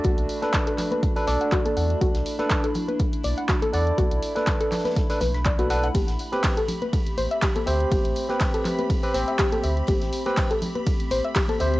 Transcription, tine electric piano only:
X:1
M:4/4
L:1/16
Q:"Swing 16ths" 1/4=122
K:Ador
V:1 name="Tine electric piano"
[DAd]3 [DAB]6 [DAB] [DAd]6- | [DAd]3 [DAB]2 z8 z [DAd]2- | [DAd]3 [DAB]6 [DAB] z3 [DAB] [DAB] z | z3 [CGB]2 z8 z [CGc]2- |
[CGc]3 [CGB]6 [CGB] [CGc]6- | [CGc]3 [CGB]2 z8 z [CGc]2 |]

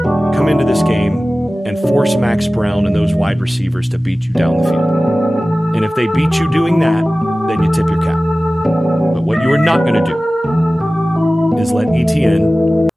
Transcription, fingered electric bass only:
X:1
M:12/8
L:1/8
Q:3/8=56
K:A
V:1 name="Fingered electric bass" clef=bass
E,,,2 E,, E,,, z B,,, E,,,2 E,, B,,,3 | A,,,2 A,, A,,, z E,, A,,,2 A,, E,,3 | A,,,2 A,, A,,, z E,, A,,,2 A,, E,,3 |]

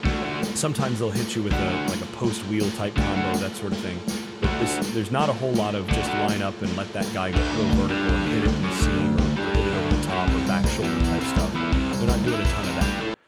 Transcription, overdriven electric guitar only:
X:1
M:4/4
L:1/8
Q:1/4=165
K:Dmix
V:1 name="Overdriven electric guitar"
[D,A,DF] [D,A,DF] z6 | [D,A,DF] [D,A,DF] z6 | [D,A,DF] [D,A,DF] z6 | [D,A,DF] [D,A,DF] z6 |
[D,A,DF] [D,A,DF] z6 | [D,A,D] [D,A,] [D,A,] [G,DG]2 [D,A,D] [D,A,] [F,^CF] | [D,A,D] [D,A,] [D,A,] [G,DG]2 [D,A,D] [D,A,] [F,^CF] | [C,G,C] [C,G,] [C,G,] [E,B,E]2 [C,G,C] [C,G,] [E,B,E] |
[C,G,C] [C,G,] [C,G,] [E,B,E]2 [C,G,C] [G,DG] [A,EA] |]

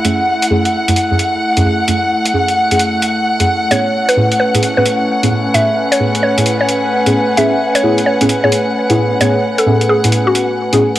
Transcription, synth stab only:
X:1
M:4/4
L:1/16
Q:"Swing 16ths" 1/4=131
K:A
V:1 name="Synth stab"
[F,,A,CEG] z3 [F,,A,CEG] z2 [F,,A,CEG] z [F,,A,CEG] z3 [F,,A,CEG] [F,,A,CEG] z | [F,,A,CEG] z3 [F,,A,CEG]3 [F,,A,CEG]6 [F,,A,CEG] z2 | [A,,B,CEG] z3 [A,,B,CEG] z2 [A,,B,CEG] z [A,,B,CEG] z3 [A,,B,CEG] [A,,E] z | [A,,B,CEG] z3 [A,,B,CEG]3 [A,,B,CEG]6 [A,,B,CEG] z2 |
[A,,B,CEG] z3 [A,,B,CEG] z2 [A,,B,CEG] z [A,,B,CEG] z3 [A,,B,CEG] [A,,B,CEG] z | [A,,B,CEG] z3 [A,,B,CEG]3 [A,,B,CEG]6 [A,,B,CEG] z2 |]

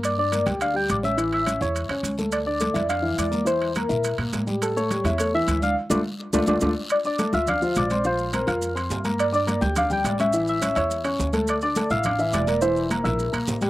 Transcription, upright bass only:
X:1
M:4/4
L:1/8
Q:1/4=210
K:Dm
V:1 name="Upright bass" clef=bass
G,,3 D,,3 A,,,2- | A,,,3 E,,2 E,, D,,2- | D,,3 F,,3 E,,2- | E,,3 B,,2 B,, A,,2- |
A,,3 E,,3 D,,2 | z D,, z2 D,, D,, D,, z | z3 D,,3 B,,,2- | B,,,3 F,,3 G,,2- |
G,,3 D,,3 A,,,2- | A,,,3 E,,3 D,,2- | D,,3 A,,,3 E,,,2- | E,,,3 B,,,2 B,,, A,,,2 |]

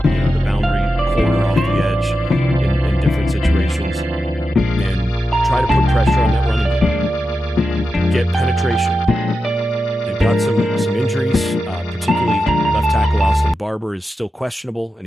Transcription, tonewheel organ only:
X:1
M:12/8
L:1/8
Q:3/8=53
K:Bblyd
V:1 name="Tonewheel organ"
[^F,^C_E=F] [=E,=F,=CD]8- [E,F,CD]3 | [B,F_Ad]12 | [^F,A=B_e] [_A,=F_Bd]8- [A,FBd]3 |]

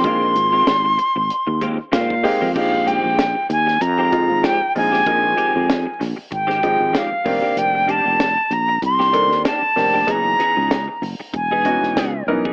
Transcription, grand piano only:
X:1
M:4/4
L:1/8
Q:"Swing 16ths" 1/4=96
K:Bbmix
V:1 name="Grand piano"
[A,B,CEF]3 z4 [A,B,CEG] | [F,A,CEG]3 z2 [F,A,CEF] z [F,A,CEF] | [F,A,CEB]3 z2 [F,A,CEG] z [E,B,CDG]- | [E,B,CDG]2 z3 [E,B,CD=A] z [E,B,CDG] |
[_F,_C_DEA]3 z2 [F,CDE_G] z [F,CDEB] |]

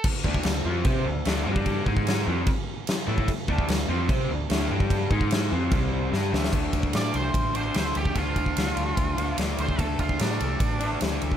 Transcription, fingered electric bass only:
X:1
M:4/4
L:1/8
Q:1/4=148
K:Dm
V:1 name="Fingered electric bass" clef=bass
z D,, D,, F,, C, D,, D,, G,,- | G,, ^G,,2 F,, z3 A,, | z D,, D,, F,, C, D,, D,, G,,- | G,, ^G,,2 F,, C,,2 =G,, D,, |
D,, D,, A,, C,, A,,,2 D,, D,, | D,, D,, D,, D,, D,, D,, D,, D,, | D,, D,, A,, C,, A,,,2 D,, D,, |]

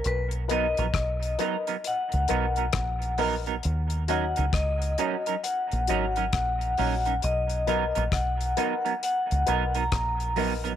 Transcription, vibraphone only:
X:1
M:4/4
L:1/16
Q:"Swing 16ths" 1/4=67
K:Cblyd
V:1 name="Vibraphone"
=B2 ^d6 ^f6 z2 | z2 g2 e4 g4 g4 | ^d4 ^f4 f3 ^a3 z2 |]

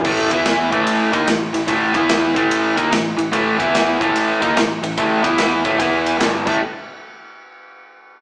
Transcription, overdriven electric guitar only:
X:1
M:4/4
L:1/8
Q:"Swing" 1/4=146
K:Ephr
V:1 name="Overdriven electric guitar" clef=bass
[A,,E,A,] [E,B,E]2 [A,,E,A,]2 [^D,_B,^D] [A,,E,] [A,,E,] | [A,,E,A,] [E,B,E]2 [A,,E,A,]2 [^D,_B,^D] [A,,E,] [A,,E,] | [A,,E,A,] [E,B,E]2 [A,,E,A,]2 [^D,_B,^D] [A,,E,] [A,,E,] | [A,,E,A,] [E,B,E]2 [A,,E,A,] [E,B,E]2 [G,,D,G,] [A,,E,A,] |
z8 |]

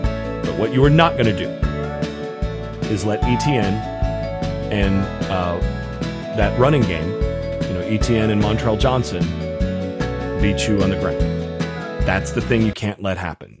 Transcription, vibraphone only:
X:1
M:4/4
L:1/16
Q:1/4=150
K:A
V:1 name="Vibraphone"
c2 B4 A2 c2 c4 d2- | d6 z8 f2 | a2 f4 e2 e2 c4 B2- | B2 B8 z4 e2 |
c2 B4 A2 c2 c4 d2- | d6 z8 c2- | c2 B2 B2 A2 c3 B c2 c2 | B12 z4 |]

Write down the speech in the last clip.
But what you are not going to do is let Etienne and uh, that running game, you know, Etienne and Montrell Johnson beat you on the ground. That's the thing you can't let happen.